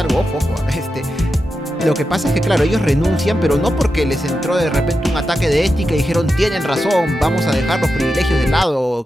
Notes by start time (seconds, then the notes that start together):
Already playing: C3 A3 C4 E4 G4 A4 D5
0.09 G1, kick, snare, closed hi-hat, shaker
0.27 shaker
0.40 E2, kick, closed hi-hat, high conga, shaker
0.56 G1, closed hi-hat, shaker
0.72 closed hi-hat, shaker
1.02 low conga, shaker
1.18 A1, closed hi-hat, high conga, shaker
1.33 D2 D3 F3 C4, kick, closed hi-hat, shaker
1.51 shaker
1.66 shaker
1.79 A3 D4 E4 F4 C5, closed hi-hat, shaker
1.96 closed hi-hat, shaker
2.12 high conga, shaker
2.24 A1 A3 D4 E4 F4, closed hi-hat
2.28 C5, shaker
2.43 closed hi-hat, shaker
2.57 kick, snare, closed hi-hat, shaker
2.75 shaker
2.88 kick, closed hi-hat, high conga, shaker
3.03 F2 A3 D4 E4 F4 D5, closed hi-hat, shaker
3.19 closed hi-hat, shaker
3.33 A3 D4 E4 F4
3.37 C5
3.50 C2, low conga, shaker
3.66 closed hi-hat, high conga, shaker
3.81 kick, closed hi-hat, shaker
3.97 D2, shaker
4.12 closed hi-hat, shaker
4.27 A3 D4 E4 F4 C5, closed hi-hat, shaker
4.43 closed hi-hat, shaker
4.60 high conga, shaker
4.71 A1 A3 D4 F4, closed hi-hat, shaker
4.75 E5
4.90 kick, closed hi-hat, shaker
5.05 C2, kick, snare, closed hi-hat, shaker
5.22 shaker
5.36 A1, kick, closed hi-hat, high conga, shaker
5.52 C2, closed hi-hat, shaker
5.67 D2, closed hi-hat, high tom, shaker
5.83 A1, high tom, shaker
5.98 D2, closed hi-hat, low conga, shaker
6.14 closed hi-hat, mid tom, high conga, shaker
6.28 A1 C3 A3 G4, kick, closed hi-hat, shaker
6.46 shaker
6.61 shaker
6.75 A3 C4 E4 G4 A4 B4, closed hi-hat, shaker
6.91 closed hi-hat, shaker
7.07 high conga, shaker
7.20 A2 A3 C4 E4 G4 C5, closed hi-hat, shaker
7.24 C5
7.38 closed hi-hat, shaker
7.52 C5, kick, snare, closed hi-hat, shaker
7.70 shaker
7.83 kick, closed hi-hat, high conga, shaker
7.98 C2 A3 C4 E4 G4 C5 D5, closed hi-hat, shaker
8.15 closed hi-hat, shaker
8.28 A3 C4 E4 G4
8.32 C5
8.45 G1 C5, low conga, shaker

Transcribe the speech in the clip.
algo, ojo, ojo. Este, lo que pasa es que, claro, ellos renuncian, pero no porque les entró de repente un ataque de ética y dijeron, tienen razón, vamos a dejar los privilegios de lado,